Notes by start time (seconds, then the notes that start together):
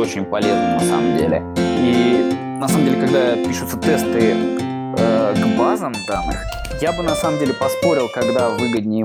0.04 F2
0.42 F3 A#3 D4 F4
0.79 F3 A#3 D4 F4
1.18 F2
1.56 F3 A3 C4 F4
1.76 C4 F4
1.93 F3 A3 C4 F4
2.13 C4 F4
2.31 C3
2.68 F3 A3 C4 F4
3.07 F3 A3 C4 F4
3.27 C4 F4
3.44 F2
3.82 F3 A3 C4 F4
4.03 C4 F4
4.20 F3 A3 C4 F4
4.41 C4 F4
4.59 C3
4.97 F3 A3 C4 F4
5.18 C4 F4
5.35 F3 A3 C4 F4
5.57 C4 F4
5.94 A5
6.11 G5
6.31 E5
6.49 F5
6.71 C5
6.87 E5
7.08 D5
7.24 C5
7.46 A#4
7.62 C5
7.82 C#5
7.99 D5
8.21 C5
8.39 A#4
8.58 A4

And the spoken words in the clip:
очень полезно на самом деле. И на самом деле, когда пишутся тесты э, к базам данных, я бы на самом деле поспорил, когда выгоднее